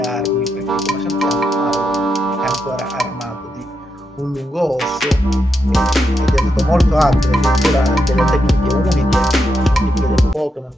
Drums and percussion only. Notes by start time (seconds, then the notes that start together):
0.04 closed hi-hat
0.25 closed hi-hat
0.46 closed hi-hat
0.79 closed hi-hat
0.82 closed hi-hat
0.86 closed hi-hat
0.89 closed hi-hat, low woodblock
1.10 closed hi-hat
1.21 closed hi-hat, low woodblock
1.31 closed hi-hat
1.42 low woodblock
1.52 closed hi-hat
1.73 closed hi-hat
1.94 closed hi-hat
2.15 closed hi-hat
2.48 closed hi-hat
2.51 closed hi-hat
2.54 closed hi-hat
2.58 closed hi-hat
2.79 closed hi-hat
2.90 closed hi-hat
3.00 closed hi-hat, low woodblock
3.21 closed hi-hat
4.80 clap
5.02 clap
5.11 kick, closed hi-hat
5.33 closed hi-hat
5.54 closed hi-hat
5.75 kick, open hi-hat
5.86 closed hi-hat
5.89 closed hi-hat
5.92 snare, clap, closed hi-hat
5.96 closed hi-hat
6.17 closed hi-hat
6.28 kick, closed hi-hat
6.38 closed hi-hat, low woodblock
6.59 closed hi-hat
6.80 kick, closed hi-hat
7.01 closed hi-hat
7.13 kick
7.23 closed hi-hat
7.34 low woodblock
7.44 open hi-hat
7.55 closed hi-hat
7.58 closed hi-hat
7.62 snare, clap, closed hi-hat
7.65 closed hi-hat, low woodblock
7.86 closed hi-hat
7.97 closed hi-hat, low woodblock
8.07 closed hi-hat
8.18 low woodblock
8.28 closed hi-hat
8.49 kick, closed hi-hat
8.70 closed hi-hat
8.92 closed hi-hat
9.13 kick, open hi-hat
9.24 closed hi-hat
9.27 closed hi-hat
9.31 snare, clap, closed hi-hat
9.34 closed hi-hat
9.55 closed hi-hat
9.66 kick, closed hi-hat
9.76 closed hi-hat, low woodblock
9.97 closed hi-hat
10.18 kick, closed hi-hat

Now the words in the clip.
armi perché come sappiamo Marowak è ancora armato di un lungo osso e è diventato molto abile addirittura delle tecniche uniche che sono tipiche del Pokémon